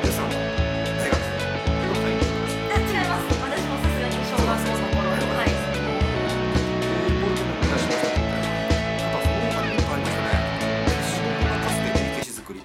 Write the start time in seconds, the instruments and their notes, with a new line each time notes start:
0.02 picked electric bass A1, overdriven electric guitar E3 A3 C#4, kick, snare
0.29 overdriven electric guitar E3 A3 C#4, lead electric guitar C#5, closed hi-hat
0.56 picked electric bass A1, overdriven electric guitar E3 A3 C#4, kick
0.84 overdriven electric guitar E3 A3 C#4, closed hi-hat
1.11 picked electric bass F#1, overdriven electric guitar E3 A3 C#4, kick, snare
1.38 overdriven electric guitar E3 A3 C#4, lead electric guitar B4, closed hi-hat
1.56 lead electric guitar A4
1.65 picked electric bass A1, overdriven electric guitar E3 A3 C#4, kick
1.83 lead electric guitar F#4
1.93 picked electric bass A1, overdriven electric guitar E3 A3 C#4, lead electric guitar A4, closed hi-hat
2.19 picked electric bass A1, overdriven electric guitar E3 A3 C#4, kick, snare
2.46 overdriven electric guitar E3 A3 C#4, closed hi-hat
2.73 picked electric bass A1, overdriven electric guitar E3 A3 C#4, kick
3.01 overdriven electric guitar E3 A3 C#4, closed hi-hat
3.28 picked electric bass A1, overdriven electric guitar E3 A3 C#4, kick, snare
3.56 picked electric bass D2, overdriven electric guitar F#3 A3 D4, closed hi-hat
3.83 overdriven electric guitar F#3 A3 D4, kick
4.11 overdriven electric guitar F#3 A3 D4, closed hi-hat
4.38 picked electric bass D2, overdriven electric guitar F#3 A3 D4, kick, snare
4.66 overdriven electric guitar F#3 A3 D4, lead electric guitar C#5, closed hi-hat
4.93 picked electric bass D2, overdriven electric guitar F#3 A3 D4, kick
5.20 overdriven electric guitar F#3 A3 D4, closed hi-hat
5.47 picked electric bass C#2, overdriven electric guitar F#3 A3 D4, kick, snare
5.73 overdriven electric guitar F#3 A3 D4, lead electric guitar B4, closed hi-hat
5.87 lead electric guitar A4
5.99 picked electric bass B1, overdriven electric guitar F#3 A3 D#4, kick
6.15 lead electric guitar F#4
6.26 picked electric bass B1, overdriven electric guitar F#3 A3 D#4, lead electric guitar F#4, closed hi-hat
6.54 picked electric bass B1, overdriven electric guitar F#3 A3 D#4, kick, snare
6.81 overdriven electric guitar F#3 A3 D#4, closed hi-hat
7.08 picked electric bass B1, overdriven electric guitar F#3 A3 D#4, kick
7.35 overdriven electric guitar F#3 A3 D#4, closed hi-hat
7.62 picked electric bass E2, overdriven electric guitar F#3 A3 D#4, lead electric guitar A4 C#5, kick, snare
7.76 snare
7.89 overdriven electric guitar F#3 A3 D#4, lead electric guitar D#5 F#5, snare
8.03 snare
8.16 picked electric bass A1, overdriven electric guitar E3 A3 C#4, lead electric guitar E5, kick
8.43 overdriven electric guitar E3 A3 C#4, closed hi-hat
8.70 picked electric bass A1, overdriven electric guitar E3 A3 C#4, kick, snare
8.98 overdriven electric guitar E3 A3 C#4, closed hi-hat
9.25 picked electric bass A1, overdriven electric guitar E3 A3 C#4, kick
9.51 overdriven electric guitar E3 A3 C#4, closed hi-hat
9.78 picked electric bass F#1, overdriven electric guitar E3 A3 C#4, kick, snare
10.05 overdriven electric guitar E3 A3 C#4, lead electric guitar C#5 E5, closed hi-hat
10.31 picked electric bass A1, overdriven electric guitar E3 A3 C#4, lead electric guitar C#5 E5, kick
10.59 picked electric bass A1, overdriven electric guitar E3 A3 C#4, lead electric guitar C#5 E5, closed hi-hat
10.87 picked electric bass A1, overdriven electric guitar E3 A3 C#4, lead electric guitar A4 F#5, kick, snare
11.13 overdriven electric guitar E3 A3 C#4, closed hi-hat
11.18 lead electric guitar A4 F#5
11.40 picked electric bass A1, overdriven electric guitar E3 A3 C#4, kick
11.45 lead electric guitar A4 F#5
11.67 overdriven electric guitar E3 A3 C#4, closed hi-hat
11.73 lead electric guitar E5
11.95 picked electric bass C#2, overdriven electric guitar E3 A3 C#4, kick, snare